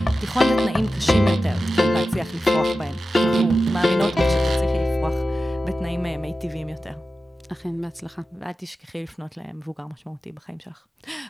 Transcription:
0.06 C2, bombo low, bombo rim, long guiro
0.41 E4 G4 C5, bombo rim, high conga, short guiro
0.58 bombo rim, short guiro
0.75 C2, bombo rim, long guiro
1.09 G2 E4 G4 C5, bombo low, bombo rim, high conga, short guiro
1.27 bombo rim, short guiro
1.44 F2, long guiro
1.61 high conga
1.78 F4 A4 C5, high conga, short guiro
1.96 short guiro
2.13 F2, long guiro
2.47 C2 F4 A4 C5, high conga, short guiro
2.64 short guiro
2.81 F2, long guiro
3.15 F4 A4 C5, high conga, short guiro
3.33 high conga, short guiro
3.50 F2, high conga, long guiro
3.67 low conga
3.84 C2 F4 A4 C5, low conga, short guiro
4.01 low conga, short guiro
4.17 C2 E4 G4 C5, low conga, long guiro

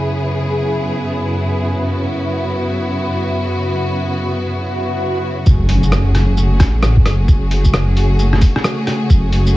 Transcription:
Already playing: F#2 C#3 B3 E4 G#4
1.83 F#4
4.55 swell
5.46 F#1 C#3 A3 F#4 G#4, kick, impact, shaker
5.69 open hi-hat
5.83 shaker
5.92 cross-stick, shaker
6.15 cross-stick, open hi-hat
6.37 shaker
6.60 A1, kick, cross-stick, open hi-hat, shaker
6.83 cross-stick, shaker
6.97 kick
7.05 F#1, cross-stick, open hi-hat
7.28 F#1, kick, shaker
7.51 open hi-hat
7.65 kick, shaker
7.74 cross-stick, shaker
7.97 open hi-hat
8.19 shaker
8.33 cross-stick
8.41 kick, open hi-hat, shaker
8.56 cross-stick
8.64 cross-stick, shaker
8.87 cross-stick, open hi-hat
9.10 F#1, kick, shaker
9.32 open hi-hat
9.47 shaker

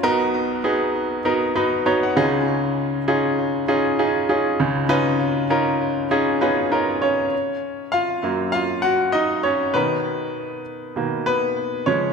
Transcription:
0.03 B1 B2 B3 D#4 F#4 A#4
0.64 B3 D#4 F#4 G#4
1.25 B3 D#4 F#4 A#4
1.55 B3 D#4 F#4 B4
1.86 B3 D#4 F#4 C#5 A#5
2.03 F#5
2.16 C#2 C#3 C#4 D#4 F4 G#4 D#5
3.08 C#4 D#4 F4 G#4
3.68 C#4 D#4 F4 G#4
3.99 C#4 D#4 F4 G#4
4.29 C#4 D#4 F4 G#4
4.60 C#2 C#3
4.89 C#4 D#4 F4 B4
5.50 C#4 D#4 F4 A#4
6.11 C#4 D#4 F4 G#4
6.41 B3 C#4 D#4 F4 G#4 B4
6.71 C#4 D#4 F4 A#4
7.02 C#4 C#5
7.92 F4 F5
8.23 F#2 F#3 A#3
8.52 F4 F5
8.82 F#4 F#5
9.12 D#4 D#5
9.43 C#4 C#5
9.74 B2 D#3 B3 A#4 B4
10.96 B2 D#3 A#3
11.26 B3 B4
11.86 C#3 F3 G#3 C#4 C#5

